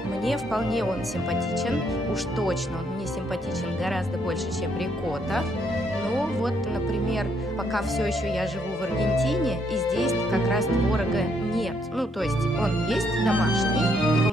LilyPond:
<<
  \new Staff \with { instrumentName = "Violin section" } { \time 3/4 \key c \dorian \tempo 4 = 165 g''8 g''4 f''8 ees''4 | \key f \major f''4. e''8 d''4 | d''4 c''4 g'4 | bes'4 a'4 f'4 |
fis'8 e'4 d'8 a'4 | c''4 bes'4 a'8 g'8 | g'4 f'4 a'8 c''8 | d''4 c''4 a'4 |
c''4 a'4 a'4 | bes'4 g'4 e'4 | c'2 r4 | \key bes \major d'''4 f'''4 bes'''8. a'''16 |
g'''8 g'''4 f'''8 ees'''4 | }
  \new Staff \with { instrumentName = "Violin section" } { \time 3/4 \key c \dorian << { <ees' c''>8 <ees' c''>8 <ees' c''>8 <ees' c''>8 <ees' c''>8 <ees' c''>8 | \key f \major <f' c''>8 <f' c''>8 <f' c''>8 <f' c''>8 <g' bes'>8 <g' bes'>8 | a'8 a'8 a'8 a'8 <g' c''>8 <g' c''>8 | r2. |
r2. | r2. | r2. | r2. |
r2. | r2. | r2. | \key bes \major d''4 f''4 bes''8. a''16 |
g''8 g''4 f''8 ees''4 | } \\ { r2. | r2. | r2 c''4 | d''4 c''4 a'4 |
a'8 g'4 fis'8 d''4 | e''4 d''4 c''8 bes'8 | bes'4 a'4 c''8 e''8 | f''4 e''4 d''4 |
e''4 c''4 c''4 | d''4 bes'4 g'4 | f'2 r4 | r2. |
r2. | } >> }
  \new Staff \with { instrumentName = "Viola section" } { \time 3/4 \key c \dorian << { c'8 c'8 c'8 c'8 c'8 c'8 | \key f \major c'8 c'8 c'8 c'8 d'8 d'8 | f'8 f'8 f'8 f'8 e'8 e'8 | d'8 c'8 bes8 a8 a4~ |
a2 c'4 | bes4 bes2 | c'4 e8 f8 a8 g8 | a8 r2 r8 |
a8 r2 r8 | bes8 r8 bes8 r8 bes8 r8 | a8 r2 r8 | \key bes \major d'8 f'8 d'8 f'8 d'8 f'8 |
ees'8 g'8 ees'8 g'8 ees'8 g'8 | } \\ { g8 g8 g8 g8 g8 g8 | a8 a8 a8 a8 g8 g8 | c'8 c'8 c'8 c'8 c'8 c'8 | a4 c'4 c'8 g8 |
a4 c'4 a4 | g4 g2 | f4 r2 | d8 r2 r8 |
e8 r2 r8 | f8 r8 g8 r8 e8 r8 | f8 r2 r8 | d8 f8 d8 f8 d8 f8 |
bes8 c'8 bes8 c'8 bes8 c'8 | } >> }
  \new Staff \with { instrumentName = "Cello section" } { \clef bass \time 3/4 \key c \dorian bes,8 bes,8 bes,8 bes,8 bes,8 bes,8 | \key f \major f,8 f,8 f,8 f,8 bes,8 bes,8 | c8 c8 c8 c8 c8 c8 | f,4 g,4 e,4 |
fis,4 g,4 e,4 | g,2. | c2~ c8 r8 | d4 r2 |
c4 r2 | bes,4 bes,4 c4 | f,4 r2 | \key bes \major d4 f4 bes8. a16 |
g8 g4 f8 ees4 | }
  \new Staff \with { instrumentName = "Double bass section" } { \clef bass \time 3/4 \key c \dorian bes,,8 bes,,8 bes,,8 bes,,8 bes,,8 bes,,8 | \key f \major f,,8 f,,8 f,,8 f,,8 bes,,8 bes,,8 | c,8 c,8 c,8 c,8 c,8 c,8 | f,,4 g,,4 e,,4 |
fis,,4 g,,4 e,,4 | g,,2. | c,2~ c,8 r8 | d,4 r2 |
c,4 r2 | bes,,4 bes,,4 c,4 | f,,4 r2 | \key bes \major bes,,4 bes,,4 bes,,4 |
bes,,4 bes,,4 bes,,4 | }
>>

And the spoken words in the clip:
мне вполне он симпатичен. Уж точно он мне симпатичен гораздо больше, чем рикотта. Но вот, например, пока все еще я живу в Аргентине, и здесь как раз творога нет. Ну, то есть он есть домашний, его